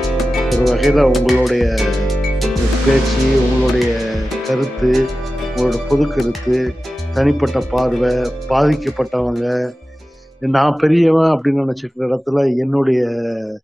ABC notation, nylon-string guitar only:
X:1
M:4/4
L:1/16
Q:"Swing 16ths" 1/4=95
K:Am
V:1 name="Nylon-string guitar"
[F,CEGAB]2 [F,CEGAB]6 z3 [G,DFAc]4 [A,EGBc]- | [A,EGBc]2 [A,EGBc]8- [A,EGBc] [A,EGBc]4 [E,EGBd]- | [E,EGBd]2 [E,EGBd]8- [E,EGBd] [E,EGBd]4 [F,CEAd]- | [F,CEAd]2 [F,CEAd]8- [F,CEAd] [F,CEAd]4 [F,CEGAB]- |
[F,CEGAB]2 [F,CEGAB]8- [F,CEGAB] [F,CEGAB]4 [F,CEGAB] |]